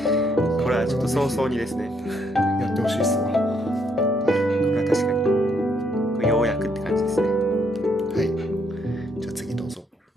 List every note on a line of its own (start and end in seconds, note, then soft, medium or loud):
0.00 0.36 D2 medium
0.00 0.07 A3 medium
0.00 0.42 D4 medium
0.00 0.05 D5 loud
0.00 0.43 E5 loud
0.00 0.42 G5 loud
0.05 0.40 A3 soft
0.05 0.39 D5 medium
0.37 2.32 E2 medium
0.37 1.37 B4 medium
0.72 1.24 G3 soft
1.03 1.57 B3 soft
1.37 1.91 G3 soft
1.71 2.24 B3 soft
2.05 2.37 G3 soft
2.35 4.26 G2 medium
2.35 2.85 G5 medium
2.70 3.22 A3 soft
2.84 3.01 E5 medium
3.00 3.54 B3 soft
3.00 3.34 D5 medium
3.34 3.86 A3 soft
3.34 3.98 E5 medium
3.66 4.17 B3 soft
3.98 4.49 A3 soft
3.98 4.30 D5 medium
4.28 6.19 G2 medium
4.28 4.90 B4 medium
4.60 5.11 D3 soft
4.92 5.43 B3 soft
4.92 5.24 B4 medium
5.25 5.77 A3 soft
5.25 6.24 G4 medium
5.59 6.11 B3 soft
5.93 6.25 A3 soft
6.24 8.11 D2 medium
6.24 6.87 D5 medium
6.59 7.07 G3 soft
6.89 7.38 A3 soft
6.89 7.19 A4 medium
7.18 7.69 G3 soft
7.18 7.81 B4 medium
7.51 8.02 A3 soft
7.83 8.15 G3 soft
7.83 8.15 A4 medium
8.15 9.74 E2 soft
8.15 9.15 G4 medium
8.50 9.02 G3 soft
8.84 9.35 B2 soft
9.16 9.69 G3 soft
9.49 9.74 B2 soft